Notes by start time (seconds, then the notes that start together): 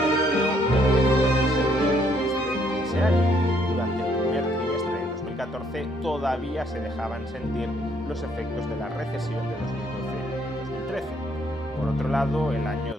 Already playing: D#2 G3 D#4 G4 A#4 D#5 D#6
0.00 D#4
0.14 G4 G6
0.32 G3 A#3 A#4 D#6
0.51 G4 A#5
0.67 C2 C4 A4 C5 D#5
0.86 G4 G5
1.04 G3 G4 C6
1.22 G4 D#6
1.41 D#4 A4 C6
1.60 G4 G5
1.78 G3 D4 D5 D#5
1.98 G4 G5
2.15 C4 G4 C5 C6
2.35 G4 D#6
2.53 G3 D#4 C6
2.71 G4 G5
2.90 F2 A#3 F4 A#4 C5
3.10 F4 F5
3.30 F3 A5
3.48 F4 C6
3.68 F3 A3 F4 A4 A5
3.86 F4 F5
4.06 F3 G4 C5
4.25 F4 F5
4.45 A4 C5 A5
4.63 F4 C6
4.83 F3 F4 A5
5.02 F4 F5
5.20 D#2 D#3 A#3 F4 G4
5.58 F3
5.93 G4 A#4
6.31 F4 C5
6.68 A3 C5 F5
7.05 G3 G4
7.40 D2 D3 A#3 F4 A#4
7.77 F3
8.14 A#3 F4 A#4 D5
8.49 D4 F4
8.85 A#1 A#2 D4 G4 D5 F5
9.22 F4 A#4
9.56 C2 C3 C4 D#4 D#5
9.94 G3 F4
10.30 G4 C5
10.66 F4 G4
11.02 D#2 D#3 C4 D#4 G4 D#5
11.39 D#4 C5
11.76 D2 D3 A#3 F4 A#4
12.14 A#3
12.52 A#4